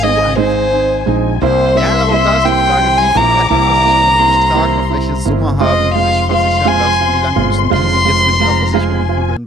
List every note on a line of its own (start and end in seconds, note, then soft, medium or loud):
0.00 1.03 G#1 medium
0.00 0.28 G#3 medium
0.00 0.29 C4 medium
0.00 0.29 D#4 medium
0.00 0.38 D#5 medium
0.00 1.37 G#5 medium
0.37 0.63 G#3 medium
0.37 0.63 C4 medium
0.37 0.63 D#4 loud
0.37 1.12 C5 medium
0.72 0.98 C4 medium
0.72 0.98 D#4 medium
1.06 1.39 A#1 medium
1.06 1.32 G#3 medium
1.06 1.32 C4 medium
1.06 1.32 D#4 medium
1.41 3.11 C2 loud
1.41 1.67 A#3 medium
1.41 1.68 C4 medium
1.41 1.68 E4 loud
1.41 1.78 C5 loud
1.41 3.15 C6 loud
1.74 2.01 A#3 medium
1.74 2.02 C4 medium
1.74 2.01 E4 medium
1.74 2.11 E5 medium
2.11 2.36 A#3 medium
2.11 2.36 C4 medium
2.11 2.37 E4 medium
2.11 2.46 E5 medium
2.45 2.71 A#3 medium
2.45 2.71 C4 medium
2.45 2.71 E4 loud
2.45 2.99 G5 loud
2.80 3.06 C4 medium
2.80 3.06 E4 medium
2.97 3.18 G#5 loud
3.15 3.48 A#1 medium
3.15 3.41 A#3 medium
3.15 3.41 C4 medium
3.15 3.41 E4 medium
3.15 3.51 A#5 loud
3.15 4.19 D6 loud
3.50 5.21 C2 loud
3.50 3.76 A#3 medium
3.50 3.76 C4 medium
3.50 3.76 E4 loud
3.50 5.22 A#5 loud
3.85 4.10 A#3 medium
3.85 4.11 C4 medium
3.85 4.11 E4 medium
4.19 4.45 A#3 medium
4.19 4.45 C4 medium
4.19 4.46 E4 medium
4.19 5.25 C6 medium
4.55 4.81 A#3 medium
4.55 4.81 C4 medium
4.55 4.81 E4 medium
4.90 5.16 C4 medium
4.90 5.16 E4 medium
5.25 5.60 G1 medium
5.25 5.51 A#3 medium
5.25 5.51 C4 medium
5.25 5.51 E4 medium
5.59 7.32 F1 medium
5.59 5.86 G#3 medium
5.59 5.86 C4 medium
5.59 5.87 F4 medium
5.59 5.94 D#5 medium
5.59 8.36 C6 loud
5.95 6.21 G#3 medium
5.95 6.22 C4 medium
5.95 6.22 F4 medium
5.95 6.28 F5 medium
6.30 6.56 G#3 medium
6.30 6.57 C4 medium
6.30 6.57 F4 medium
6.30 6.69 F5 medium
6.65 6.91 G#3 medium
6.65 6.91 C4 medium
6.65 6.91 F4 medium
6.65 7.37 G#5 loud
7.00 7.26 C4 medium
7.00 7.27 F4 medium
7.36 7.69 G1 medium
7.36 7.62 G#3 medium
7.36 7.62 C4 medium
7.36 7.62 F4 medium
7.70 9.37 F1 loud
7.70 7.96 G#3 medium
7.70 7.96 C4 medium
7.70 7.97 F4 loud
7.70 9.07 C6 loud
8.05 8.31 G#3 medium
8.05 8.31 C4 medium
8.05 8.31 F4 medium
8.40 8.66 G#3 medium
8.40 8.66 C4 medium
8.40 8.66 F4 medium
8.40 8.73 A#5 medium
8.74 9.00 G#3 loud
8.74 9.00 C4 medium
8.74 9.00 F4 loud
8.74 9.37 G#5 medium
9.09 9.35 C4 medium
9.09 9.35 F4 medium